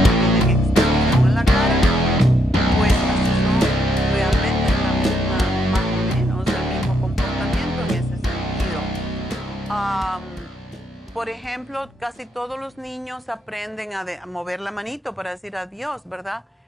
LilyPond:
<<
  \new Staff \with { instrumentName = "Distorted electric guitar" } { \clef bass \time 4/4 \key b \minor \tempo 4 = 84 a,8 b,,8 d,8 b,,8 c,8 e,8 b,,8 b,,8 | b,,4 c,4 d,8 b,,4 fis,8 | a,8 b,,8 d,8 b,,8 c,8 e,8 b,,8 b,,8 | b,,4 c,4 d,8 b,,4 fis,8 |
a,8 b,,8 d,8 g,8 b,,8 c,4 g,8 | }
  \new Staff \with { instrumentName = "Picked electric bass" } { \clef bass \time 4/4 \key b \minor a,,8 b,,,8 d,,8 b,,,8 c,,8 e,,8 b,,,8 b,,,8 | b,,,4 c,,4 d,,8 b,,,4 fis,,8 | a,,8 b,,,8 d,,8 b,,,8 c,,8 e,,8 b,,,8 b,,,8 | b,,,4 c,,4 d,,8 b,,,4 fis,,8 |
a,,8 b,,,8 d,,8 g,,8 b,,,8 c,,4 g,,8 | }
  \new DrumStaff \with { instrumentName = "Drums" } \drummode { \time 4/4 <bd cymr>8 cymr8 <cymr sn>8 cymr8 <bd cymr>8 <bd cymr>8 sn8 toml16 tomfh16 | <cymc bd>8 cymr8 <cymr sn>8 cymr8 <bd cymr>8 <bd cymr>8 <cymr sn>8 <bd cymr>8 | <bd cymr>8 cymr8 <cymr sn>8 cymr8 <bd cymr>8 <bd cymr>8 <cymr sn>8 <bd cymr>8 | <bd cymr>8 cymr8 <cymr sn>8 cymr8 <bd cymr>8 <bd cymr>8 <cymr sn>8 <bd cymr>8 |
<bd cymr>8 cymr8 <cymr sn>8 <bd cymr>8 <bd cymr>8 cymr8 sn8 toml16 tomfh16 | }
>>